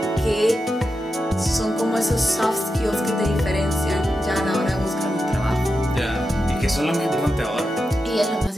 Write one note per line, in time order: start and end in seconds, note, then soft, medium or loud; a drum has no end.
0.00 0.45 E3 loud
0.00 0.46 A3 medium
0.00 0.47 C#4 loud
0.00 1.42 E4 medium
0.00 0.16 F#4 medium
0.00 1.42 A4 medium
0.00 1.42 F#5 loud
0.00 8.47 F#5 medium
0.00 cabasa soft
0.16 0.28 C#2 medium
0.16 0.34 F#4 medium
0.16 kick loud
0.16 cabasa soft
0.49 0.66 E4 medium
0.49 cabasa medium
0.67 0.75 B3 medium
0.67 cabasa soft
0.80 1.10 E3 medium
0.80 1.10 A3 medium
0.80 1.44 E4 medium
0.80 1.11 E4 medium
0.80 kick loud
0.80 cross-stick medium
0.80 cabasa soft
1.12 1.42 E3 medium
1.12 1.42 A3 medium
1.12 1.43 C#4 loud
1.12 cabasa medium
1.31 1.40 F#2 medium
1.31 cabasa soft
1.44 1.57 E1 medium
1.44 3.35 E3 medium
1.44 6.58 G3 medium
1.44 3.36 A3 medium
1.44 6.58 D4 medium
1.44 2.09 E4 medium
1.44 8.47 F#5 loud
1.44 kick loud
1.44 cabasa soft
1.48 3.37 D4 loud
1.79 cabasa medium
1.96 cabasa soft
2.10 2.21 B1 medium
2.10 kick medium
2.10 cabasa soft
2.28 2.42 F#4 medium
2.28 cabasa soft
2.42 2.60 G4 medium
2.42 cross-stick medium
2.42 cabasa medium
2.61 cabasa soft
2.75 2.92 E4 medium
2.75 kick loud
2.75 cabasa soft
2.93 3.01 B3 loud
3.07 3.70 E4 medium
3.07 cabasa medium
3.25 4.43 D2 medium
3.25 cabasa soft
3.38 4.00 E3 medium
3.38 4.00 A3 medium
3.38 4.01 D4 medium
3.38 kick loud
3.38 cross-stick medium
3.38 cabasa soft
3.72 cabasa medium
3.89 4.03 F#4 medium
3.89 cabasa soft
4.02 5.61 E3 loud
4.02 5.62 A3 medium
4.02 5.63 D4 loud
4.02 4.21 G4 medium
4.02 kick medium
4.02 cabasa soft
4.22 cabasa soft
4.36 4.53 E4 medium
4.36 cabasa medium
4.54 4.62 B3 medium
4.54 cabasa soft
4.68 4.79 B1 medium
4.68 5.31 E4 medium
4.68 kick medium
4.68 cabasa soft
4.87 cabasa soft
5.01 cabasa medium
5.19 cabasa soft
5.32 6.21 B1 medium
5.32 kick medium
5.32 cabasa soft
5.51 5.64 F#4 medium
5.63 6.57 E3 loud
5.63 6.58 A3 medium
5.63 6.59 D4 loud
5.63 5.82 G4 medium
5.63 cabasa medium
5.83 cabasa soft
5.97 6.14 E4 medium
5.97 kick loud
5.97 cross-stick medium
5.97 cabasa soft
6.15 6.23 B3 medium
6.29 6.51 E1 medium
6.29 6.62 E4 medium
6.29 cabasa medium
6.48 cabasa soft
6.60 6.73 F#1 medium
6.60 8.47 E3 medium
6.60 8.47 A3 medium
6.60 8.47 C#4 medium
6.60 8.47 E4 medium
6.60 8.47 A4 medium
6.60 kick medium
6.60 cabasa soft
6.94 cabasa medium
7.12 7.26 F#4 medium
7.12 cabasa soft
7.26 7.37 C#2 medium
7.26 7.44 F#4 medium
7.26 kick medium
7.26 cabasa soft
7.44 cabasa soft
7.58 7.76 E4 medium
7.58 cross-stick medium
7.58 cabasa medium
7.77 7.85 B3 loud
7.77 cabasa soft
7.91 8.47 E4 medium
7.91 kick loud
7.91 cabasa soft
8.23 cabasa medium
8.41 8.47 E1 medium
8.41 cabasa soft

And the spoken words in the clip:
que son como esos soft skills que te diferencian ya a la hora de buscar un trabajo. Ya. Y que son lo más importante ahora. Y es lo más